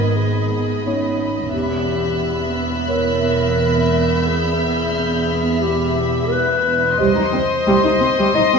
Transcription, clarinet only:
Already playing: A#4
0.16 G#4
0.86 D#4
1.54 G4
2.88 A#4
4.27 G#4
5.61 G4
6.30 B4
6.99 C5
8.35 D#5

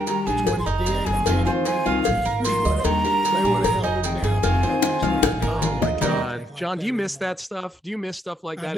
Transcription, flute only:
0.07 A#5
0.26 G#5
0.60 C6
0.65 A#5
1.05 G#5
1.45 G#5
1.66 G#5
2.03 F5
2.44 C6
2.79 C6
2.85 A#5
3.63 A#5
3.83 G#5
4.04 G5
4.23 G#5
6.04 D#5

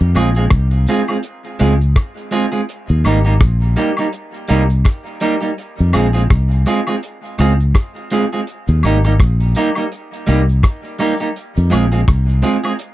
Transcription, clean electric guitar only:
0.15 G#3 C4 F4 G#4
0.36 G#3 C4 F4 G#4
0.89 G#3 C4 F4 G#4
1.09 G#3 C4 F4 G#4
1.59 G#3 C4 F4 G#4
2.31 G#3 C4 F4 G#4
2.52 G#3 C4 F4 G#4
3.04 G3 A#3 D#4 G4
3.25 G3 A#3 D#4 G4
3.76 G3 A#3 D#4 G4
3.98 G3 A#3 D#4 G4
4.48 G3 A#3 D#4 G4
5.21 G3 A#3 D#4 G4
5.41 G3 A#3 D#4 G4
5.93 G#3 C4 F4 G#4
6.13 G#3 C4 F4 G#4
6.66 G#3 C4 F4 G#4
6.87 G#3 C4 F4 G#4
7.39 G#3 C4 F4 G#4
8.11 G#3 C4 F4 G#4
8.33 G#3 C4 F4 G#4
8.84 G3 A#3 D#4 G4
9.05 G3 A#3 D#4 G4
9.56 G3 A#3 D#4 G4
9.76 G3 A#3 D#4 G4
10.27 G3 A#3 D#4 G4
10.99 G3 A#3 D#4 G4
11.20 G3 A#3 D#4 G4
11.70 G#3 C4 F4 G#4
11.92 G#3 C4 F4 G#4
12.42 G#3 C4 F4 G#4
12.64 G#3 C4 F4 G#4

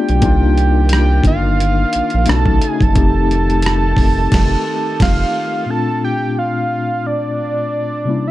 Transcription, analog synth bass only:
0.10 B1
0.23 C2
1.25 G1
1.95 A#1
2.15 A#1
2.29 B1
2.47 B1
2.82 F#1
2.97 F1
3.98 F1
4.33 F1
5.01 F1

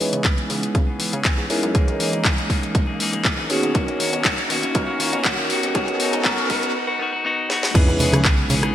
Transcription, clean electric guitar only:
0.00 E3 B3 C#4 G#4
0.24 E3 B3 C#4
0.48 E3 B3 C#4 G#4
0.61 B3 C#4 G#4
0.87 B3 C#4 G#4
0.98 E3 B3 C#4 G#4
1.12 B3 C#4 G#4
1.24 E3 B3 C#4 G#4
1.49 E3 B3 C#4 G#4
1.74 E3 A#3 D#4 G#4
1.87 A#3 D#4 G#4
1.99 E3 A#3 D#4 G#4
2.24 E3 A#3 D#4 G#4
2.37 A#3 D#4 G#4
2.49 E3 A#3 D#4 G#4
2.62 A#3 D#4 G#4
2.87 A#3 D#4 G#4
2.99 E3 A#3 D#4 G#4
3.12 A#3 D#4 G#4
3.24 E3 A#3 D#4 G#4
3.49 D#3 A#3 C#4 F#4
3.74 D#3 A#3 C#4 F#4
3.87 A#3 C#4 F#4
3.99 D#3 A#3 C#4 F#4
4.24 D#3 A#3 C#4 F#4
4.37 A#3 C#4 F#4
4.49 D#3 A#3 C#4 F#4
4.62 A#3 C#4 F#4
4.87 A#3 C#4 F#4
4.99 D#3 A#3 C#4 F#4
5.12 A#3 C#4 F#4
5.25 D#3 A#3 C#4 F#4
5.49 B3 D#4 F#4
5.75 B3 D#4 F#4
5.88 D#4 F#4
5.99 B3 D#4 F#4
6.24 B3 D#4 F#4
6.37 D#4 F#4
6.49 B3 D#4 F#4
6.62 D#4 F#4
6.87 D#4 F#4
6.99 B3 D#4 F#4
7.13 D#4 F#4
7.24 B3 D#4 F#4
7.49 B3 D#4 F#4
7.74 E3 B3 C#4 G#4
7.99 E3 B3 C#4 G#4
8.24 E3 B3 C#4 G#4
8.49 E3 B3 C#4 G#4
8.62 B3 C#4 G#4

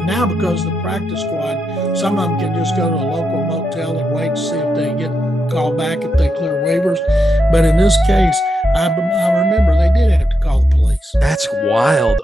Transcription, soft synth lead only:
1.14 E5
1.76 C#5
2.08 G#5
2.39 F#5
3.01 E5
3.08 F#5
3.15 E5
3.64 D5
5.51 B4
6.14 C#5
7.08 D5
7.39 E5
8.02 F#5
8.64 E5
11.14 C#5

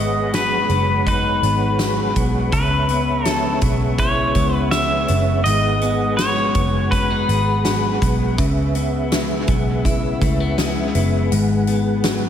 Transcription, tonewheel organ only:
Already playing: G#3 G#4 B4 C#5 F#5
2.53 C#4 E5
5.45 G#3 G#4 B4 F#5
8.37 C#4 E5
11.31 G#3 F#5

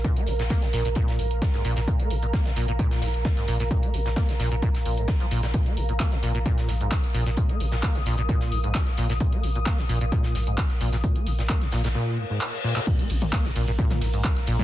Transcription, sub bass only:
0.17 A#1
0.27 A#1
0.39 A#1
0.62 A#1
0.73 A#1
0.85 A#1
1.08 A#1
1.19 A#1
1.31 A#1
1.54 A#1
1.65 A#1
1.77 A#1
2.00 A#1
2.10 A#1
2.22 A#1
2.45 A#1
2.56 A#1
2.68 A#1
2.91 A#1
3.02 A#1
3.14 A#1
3.37 A#1
3.48 A#1
3.60 A#1
3.83 A#1
3.94 A#1
4.06 A#1
4.29 A#1
4.40 A#1
4.51 A#1
4.74 A#1
4.85 A#1
4.97 A#1
5.20 A#1
5.31 A#1
5.43 A#1
5.66 A#1
5.77 A#1
5.89 A#1
6.12 A#1
6.23 A#1
6.35 A#1
6.58 A#1
6.69 A#1
6.81 A#1
7.03 A#1
7.14 A#1
7.26 A#1
7.49 A#1
7.60 A#1
7.72 A#1
7.95 A#1
8.06 A#1
8.18 A#1
8.41 A#1
8.52 A#1
8.64 A#1
8.87 A#1
8.98 A#1
9.10 A#1
9.33 A#1
9.43 A#1
9.55 A#1
9.78 A#1
9.89 A#1
10.01 A#1
10.24 A#1
10.35 A#1
10.47 A#1
10.70 A#1
10.81 A#1
10.93 A#1
11.16 A#1
11.27 A#1
11.38 A#1
11.61 A#1
11.72 A#1
11.84 A#1
12.99 A#1
13.10 A#1
13.22 A#1
13.45 A#1
13.56 A#1
13.68 A#1
13.91 A#1
14.01 A#1
14.13 A#1
14.36 A#1
14.47 A#1
14.59 A#1

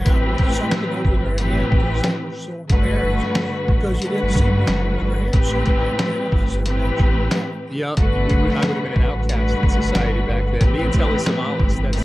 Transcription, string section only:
0.04 A2 E3 C4 G4 B4
1.37 A2 E3 C4 G4 B4
2.69 G2 D3 A3 F#4 B4
4.02 D3 G3 A3 F#4 B4
5.31 A2 E3 C4 G4 B4
6.65 A2 E3 C4 G4 B4
7.97 G2 D3 A3 F#4 B4
9.29 G2 D3 A3 F#4 B4
10.59 A2 E3 C4 G4 B4
11.92 A2 E3 C4 G4 B4

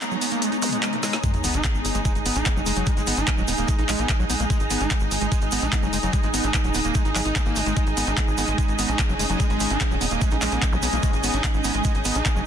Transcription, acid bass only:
0.01 G#3
0.11 F#3
0.21 B3
0.32 A#3
0.42 G#3
0.52 D#4
0.62 G#3
0.73 G#3
0.83 G#3
0.93 A#3
1.03 G#3
1.13 B3
1.24 G#3
1.44 B3
1.54 D#4
1.64 G#3
1.95 G#3
2.05 G#3
2.26 B3
2.36 D#4
2.46 G#3
2.56 F#3
2.66 G#3
2.77 F#3
2.87 G#3
2.97 G#3
3.07 B3
3.17 D#4
3.28 G#3
3.38 F#3
3.48 B3
3.58 A#3
3.68 G#3
3.79 D#4
3.89 G#3
3.99 B3
4.09 G#3
4.19 F#3
4.30 B3
4.40 A#3
4.50 G#3
4.70 B3
4.81 D#4
4.91 G#3
5.21 G#3
5.32 G#3
5.52 B3
5.62 D#4
5.72 G#3
5.83 F#3
5.93 G#3
6.03 F#3
6.13 G#3
6.23 G#3
6.34 B3
6.44 D#4
6.54 G#3
6.64 F#3
6.75 B3
6.85 A#3
6.95 G#3
7.05 D#4
7.15 F#3
7.26 D#4
7.36 G#3
7.46 A#3
7.56 G#3
7.66 G#3
7.77 G#3
7.97 B3
8.07 D#4
8.17 G#3
8.38 B3
8.48 G#3
8.58 G#3
8.79 B3
8.89 D#4
8.99 G#3
9.09 F#3
9.19 G#3
9.30 F#3
9.40 G#3
9.50 G#3
9.70 D#4
9.81 G#3
9.91 F#3
10.01 B3
10.11 A#3
10.21 G#3
10.32 D#4
10.42 G#3
10.52 B3
10.62 G#3
10.72 F#3
10.83 B3
10.93 A#3
11.03 G#3
11.24 B3
11.34 D#4
11.44 G#3
11.64 B3
11.74 G#3
11.85 G#3
12.05 B3
12.15 D#4
12.26 G#3
12.36 F#3

